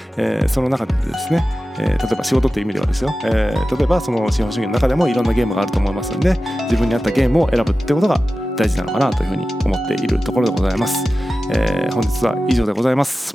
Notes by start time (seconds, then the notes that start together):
0.41 C#4 F#4 F#5, kick, closed hi-hat
0.54 closed hi-hat
0.73 F#4
0.90 kick, closed hi-hat
1.03 closed hi-hat
1.14 F#5
1.27 closed hi-hat
1.38 A5, kick, closed hi-hat
1.44 F#5
1.75 closed hi-hat
1.86 kick, closed hi-hat
1.99 F#5, closed hi-hat
2.11 F#5
2.24 closed hi-hat
2.35 kick, closed hi-hat
2.48 closed hi-hat
2.54 C#6
2.72 closed hi-hat
2.83 kick, closed hi-hat
2.96 closed hi-hat
3.07 A5
3.20 A5, closed hi-hat
3.31 kick, closed hi-hat
3.56 B5, kick
3.69 closed hi-hat
3.80 kick, closed hi-hat
3.93 closed hi-hat
4.17 closed hi-hat
4.28 kick, closed hi-hat
4.41 closed hi-hat
4.77 kick, closed hi-hat
4.90 closed hi-hat
5.01 F#5
5.14 closed hi-hat
5.25 A5, kick, closed hi-hat
5.62 closed hi-hat
5.73 kick, closed hi-hat
5.87 closed hi-hat
6.11 closed hi-hat
6.22 kick, closed hi-hat
6.35 closed hi-hat
6.41 E6
6.46 A5
6.59 E5, closed hi-hat
6.70 E5, kick, closed hi-hat
6.83 closed hi-hat
7.08 B4, closed hi-hat
7.18 B4, kick, closed hi-hat
7.43 kick
7.56 closed hi-hat
7.67 kick, closed hi-hat
7.80 closed hi-hat
8.04 closed hi-hat
8.15 F#5, kick, closed hi-hat
8.28 closed hi-hat
8.64 kick, closed hi-hat
8.77 closed hi-hat
8.88 F#5
9.01 closed hi-hat
9.12 A5, kick, closed hi-hat
9.49 closed hi-hat
9.60 kick, closed hi-hat
9.74 F#5, closed hi-hat
9.85 F#5
9.98 closed hi-hat
10.09 kick, closed hi-hat
10.22 closed hi-hat
10.28 C#6
10.46 closed hi-hat
10.57 kick, closed hi-hat
10.70 closed hi-hat
10.82 A5
10.95 A5, closed hi-hat
11.06 kick, closed hi-hat
11.30 B5, kick
11.43 closed hi-hat
11.54 kick, closed hi-hat
11.67 closed hi-hat
11.91 closed hi-hat
12.02 kick, closed hi-hat
12.16 closed hi-hat
12.51 kick, closed hi-hat